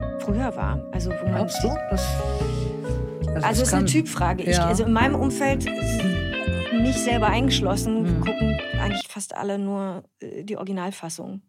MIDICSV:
0, 0, Header, 1, 5, 480
1, 0, Start_track
1, 0, Tempo, 649351
1, 1777, Time_signature, 4, 2, 24, 8
1, 6659, End_track
2, 0, Start_track
2, 0, Title_t, "Lead electric guitar"
2, 0, Program_c, 0, 29
2, 4195, Note_on_c, 0, 76, 109
2, 4432, Note_off_c, 0, 76, 0
2, 4435, Note_on_c, 0, 74, 99
2, 4674, Note_off_c, 0, 74, 0
2, 4681, Note_on_c, 0, 72, 87
2, 4917, Note_off_c, 0, 72, 0
2, 4922, Note_on_c, 0, 76, 84
2, 5361, Note_off_c, 0, 76, 0
2, 6115, Note_on_c, 0, 76, 101
2, 6353, Note_off_c, 0, 76, 0
2, 6355, Note_on_c, 0, 74, 84
2, 6587, Note_off_c, 0, 74, 0
2, 6590, Note_on_c, 0, 77, 108
2, 6659, Note_off_c, 0, 77, 0
2, 6659, End_track
3, 0, Start_track
3, 0, Title_t, "Tine electric piano"
3, 0, Program_c, 1, 4
3, 0, Control_c, 1, 64, 127
3, 0, Note_on_c, 1, 54, 54
3, 0, Note_on_c, 1, 59, 53
3, 0, Note_on_c, 1, 61, 61
3, 0, Note_on_c, 1, 75, 99
3, 0, Note_on_c, 1, 76, 80
3, 18, Note_on_c, 1, 73, 86
3, 468, Note_off_c, 1, 73, 0
3, 818, Note_off_c, 1, 75, 0
3, 818, Note_on_c, 1, 75, 105
3, 890, Note_off_c, 1, 75, 0
3, 978, Note_off_c, 1, 76, 0
3, 978, Note_on_c, 1, 76, 97
3, 1142, Note_off_c, 1, 76, 0
3, 1142, Note_on_c, 1, 78, 99
3, 1300, Note_on_c, 1, 75, 91
3, 1304, Note_off_c, 1, 78, 0
3, 1372, Note_off_c, 1, 75, 0
3, 1462, Note_on_c, 1, 73, 100
3, 1622, Note_on_c, 1, 68, 84
3, 1624, Note_off_c, 1, 73, 0
3, 1767, Note_off_c, 1, 68, 0
3, 1773, Note_on_c, 1, 51, 58
3, 1776, Note_on_c, 1, 68, 58
3, 1780, Note_on_c, 1, 57, 50
3, 1783, Note_off_c, 1, 61, 0
3, 1783, Note_on_c, 1, 61, 62
3, 1784, Note_on_c, 1, 69, 97
3, 1786, Control_c, 1, 64, 0
3, 1787, Note_off_c, 1, 54, 0
3, 1790, Note_off_c, 1, 59, 0
3, 1914, Control_c, 1, 64, 127
3, 2094, Note_off_c, 1, 51, 0
3, 2096, Note_off_c, 1, 68, 0
3, 2098, Note_off_c, 1, 57, 0
3, 2100, Note_off_c, 1, 61, 0
3, 2101, Note_on_c, 1, 71, 86
3, 2110, Note_off_c, 1, 69, 0
3, 2421, Note_on_c, 1, 75, 78
3, 2429, Note_off_c, 1, 71, 0
3, 2528, Note_off_c, 1, 75, 0
3, 2736, Note_on_c, 1, 52, 50
3, 2739, Note_on_c, 1, 58, 53
3, 2743, Note_on_c, 1, 62, 58
3, 2748, Control_c, 1, 64, 0
3, 2858, Control_c, 1, 64, 127
3, 3056, Note_off_c, 1, 52, 0
3, 3058, Note_off_c, 1, 58, 0
3, 3060, Note_off_c, 1, 62, 0
3, 3696, Note_on_c, 1, 57, 93
3, 3698, Note_on_c, 1, 60, 84
3, 3701, Note_on_c, 1, 64, 93
3, 3705, Note_on_c, 1, 67, 102
3, 3708, Control_c, 1, 64, 0
3, 3848, Control_c, 1, 64, 127
3, 4487, Note_off_c, 1, 57, 0
3, 4488, Note_off_c, 1, 60, 0
3, 4490, Note_off_c, 1, 64, 0
3, 4492, Note_off_c, 1, 67, 0
3, 5135, Note_on_c, 1, 57, 83
3, 5137, Note_on_c, 1, 60, 66
3, 5140, Note_on_c, 1, 64, 64
3, 5143, Note_on_c, 1, 67, 90
3, 5363, Note_off_c, 1, 60, 0
3, 5372, Note_on_c, 1, 60, 83
3, 5374, Note_on_c, 1, 62, 79
3, 5376, Note_on_c, 1, 65, 74
3, 5377, Note_off_c, 1, 57, 0
3, 5379, Note_off_c, 1, 64, 0
3, 5380, Note_off_c, 1, 67, 0
3, 5381, Note_on_c, 1, 69, 83
3, 5388, Control_c, 1, 64, 0
3, 5522, Control_c, 1, 64, 127
3, 6166, Note_off_c, 1, 60, 0
3, 6167, Note_off_c, 1, 62, 0
3, 6168, Note_off_c, 1, 65, 0
3, 6170, Note_off_c, 1, 69, 0
3, 6659, End_track
4, 0, Start_track
4, 0, Title_t, "Fretless electric bass"
4, 0, Program_c, 2, 35
4, 213, Note_on_c, 2, 33, 98
4, 307, Note_off_c, 2, 33, 0
4, 455, Note_on_c, 2, 37, 82
4, 549, Note_off_c, 2, 37, 0
4, 694, Note_on_c, 2, 33, 89
4, 788, Note_off_c, 2, 33, 0
4, 934, Note_on_c, 2, 45, 82
4, 1029, Note_off_c, 2, 45, 0
4, 1174, Note_on_c, 2, 33, 80
4, 1268, Note_off_c, 2, 33, 0
4, 1412, Note_on_c, 2, 35, 93
4, 1507, Note_off_c, 2, 35, 0
4, 1531, Note_on_c, 2, 37, 86
4, 1627, Note_off_c, 2, 37, 0
4, 1651, Note_on_c, 2, 36, 77
4, 1747, Note_off_c, 2, 36, 0
4, 1774, Note_on_c, 2, 35, 113
4, 1962, Note_off_c, 2, 35, 0
4, 2133, Note_on_c, 2, 35, 89
4, 2228, Note_off_c, 2, 35, 0
4, 2373, Note_on_c, 2, 39, 85
4, 2468, Note_off_c, 2, 39, 0
4, 2615, Note_on_c, 2, 37, 93
4, 2735, Note_off_c, 2, 37, 0
4, 2735, Note_on_c, 2, 36, 100
4, 2830, Note_off_c, 2, 36, 0
4, 2855, Note_on_c, 2, 48, 90
4, 2949, Note_off_c, 2, 48, 0
4, 3094, Note_on_c, 2, 36, 83
4, 3189, Note_off_c, 2, 36, 0
4, 3333, Note_on_c, 2, 38, 86
4, 3428, Note_off_c, 2, 38, 0
4, 3456, Note_on_c, 2, 31, 90
4, 3550, Note_off_c, 2, 31, 0
4, 3574, Note_on_c, 2, 30, 68
4, 3669, Note_off_c, 2, 30, 0
4, 3696, Note_on_c, 2, 29, 118
4, 3884, Note_off_c, 2, 29, 0
4, 4057, Note_on_c, 2, 29, 94
4, 4151, Note_off_c, 2, 29, 0
4, 4298, Note_on_c, 2, 33, 81
4, 4392, Note_off_c, 2, 33, 0
4, 4538, Note_on_c, 2, 29, 92
4, 4631, Note_off_c, 2, 29, 0
4, 4782, Note_on_c, 2, 41, 92
4, 4874, Note_off_c, 2, 41, 0
4, 5017, Note_on_c, 2, 31, 84
4, 5111, Note_off_c, 2, 31, 0
4, 5257, Note_on_c, 2, 33, 89
4, 5351, Note_off_c, 2, 33, 0
4, 5376, Note_on_c, 2, 34, 104
4, 5497, Note_off_c, 2, 34, 0
4, 5497, Note_on_c, 2, 35, 81
4, 5613, Note_off_c, 2, 35, 0
4, 5613, Note_on_c, 2, 34, 108
4, 5802, Note_off_c, 2, 34, 0
4, 5976, Note_on_c, 2, 34, 102
4, 6071, Note_off_c, 2, 34, 0
4, 6213, Note_on_c, 2, 38, 84
4, 6309, Note_off_c, 2, 38, 0
4, 6454, Note_on_c, 2, 34, 92
4, 6549, Note_off_c, 2, 34, 0
4, 6659, End_track
5, 0, Start_track
5, 0, Title_t, "Muted fretless electric bass strokes"
5, 814, Note_on_c, 9, 29, 48
5, 888, Note_off_c, 9, 29, 0
5, 4661, Note_on_c, 9, 29, 51
5, 4734, Note_off_c, 9, 29, 0
5, 6659, End_track
0, 0, End_of_file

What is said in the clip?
früher war. Also wo man Glaubst du? Das also, also es ist eine Typfrage. Ja. Ich, also in meinem Umfeld, mich selber eingeschlossen, mhm. gucken eigentlich fast alle nur äh, die Originalfassung.